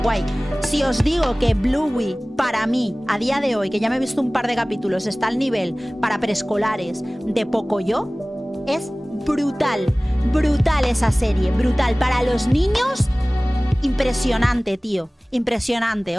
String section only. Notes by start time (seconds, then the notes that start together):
Already playing: D3 G3 B3 E4 F#4
0.28 D4
2.20 D3 A3 B3 D4 F#4
6.04 D3 G3 E4
7.96 G4
9.88 D3 A3 B3 C#4 F#4
13.72 E3 G3 D4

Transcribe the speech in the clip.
guay. Si os digo que Bluey, para mí, a día de hoy, que ya me he visto un par de capítulos, está al nivel para preescolares de poco yo, es brutal. Brutal esa serie, brutal. Para los niños, impresionante, tío impresionante.